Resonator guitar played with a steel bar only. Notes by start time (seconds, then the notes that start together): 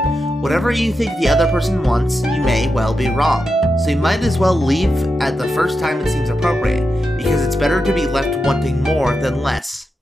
Already playing: A5
1.07 F#5
1.25 E5
1.44 D5
2.24 A5
3.05 G5
3.25 F5
3.46 E5
5.43 A4
5.84 C5
6.06 A4
6.42 D5
7.03 C5
7.26 B4
7.64 B4
7.86 B4
8.22 D5
8.44 F5
8.85 G5
9.06 D5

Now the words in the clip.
Whatever you think the other person wants, you may well be wrong. So you might as well leave at the first time it seems appropriate, because it's better to be left wanting more than less.